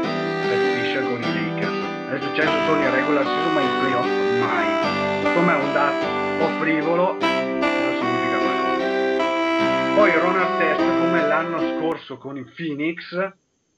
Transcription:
<<
  \new Staff \with { instrumentName = "Tenor saxophone" } { \time 6/8 \key g \major \tempo 4. = 50 g'2 r4 | e'8 d'8 fis'4 g'8 e'8 | d'8 d'8 e'8 d'4 r8 | e'8 d'8 fis'4 g'8 e'8~ |
e'4 fis'8 e'4 r8 | }
  \new Staff \with { instrumentName = "Steel-string acoustic guitar" } { \time 6/8 \key g \major <e g b d' g'>8 <g b d' g'>16 <b d' g'>8 <b d' g'>16 <e g b d' g'>8 <g b d' g'>16 <b d' g'>8 <b d' g'>16 | <g, d g b d' g'>8 <g b d' g'>8 <g b d'>8 <g, d g b d'>8 <g b d' g'>8 <g b d' g'>8 | <g, d g b d' g'>8 <g b d' g'>8 <g b d' g'>8 <g, d g b d' g'>8 <g b d' g'>8 <g b d' g'>8 | <c g c' e' g'>8 <c' e' g'>8 <g c' e'>8 <c g c' e'>8 <g c' e' g'>8 <c' e' g'>8 |
<c g c' e' g'>8 <c' e' g'>8 <g c' e'>8 <c g c' e' g'>8 <g c' e' g'>8 <c' e' g'>8 | }
>>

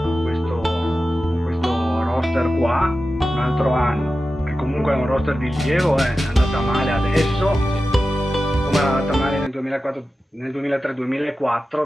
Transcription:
<<
  \new Staff \with { instrumentName = "String section" } { \time 4/4 \key g \major \tempo 4 = 76 r1 | r1 | <b' d'' g'' d'''>1 | }
  \new Staff \with { instrumentName = "Clean electric guitar" } { \time 4/4 \key g \major a'8. a'4~ a'16 g'8. e'4~ e'16 | fis'2.~ fis'8 r8 | g'8 g'4 r8 b'8 b'4 a'8 | }
  \new Staff \with { instrumentName = "Steel-string acoustic guitar" } { \time 4/4 \key g \major r1 | r1 | <g, d g b d' g'>8 <g b d' g'>8 <g, d g b d' g'>8 <g b d' g'>8 <g b d' g'>4 <g, d g b d' g'>8 <g b d' g'>8 | }
  \new Staff \with { instrumentName = "Upright piano" } { \clef bass \time 4/4 \key g \major e8 b8 e4 b4 e4 | d8 a8 d'4 a4 d4 | g8 d'8 g8 d'8 g8 d'8 g8 d'8 | }
  \new Staff \with { instrumentName = "Fretless electric bass" } { \clef bass \time 4/4 \key g \major e,8. e,8. e,2 c,8 | d,8. d,8. d,4 d,4 fis,,8 | g,,8. a,,4~ a,,16 g,,2 | }
  \new DrumStaff \with { instrumentName = "Drums" } \drummode { \time 4/4 r4 r4 r4 r4 | r4 r4 r4 sn16 sn16 sn16 sn16 | <cymc bd tomfh>4 sn8 tomfh8 bd8. tomfh16 sn8 tomfh8 | }
>>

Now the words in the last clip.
questo, con questo roster qua un altro anno. Che comunque è un roster di rilievo, eh, è andata male adesso, sì, sì. come era andata male nel, 2004, nel 2003-2004.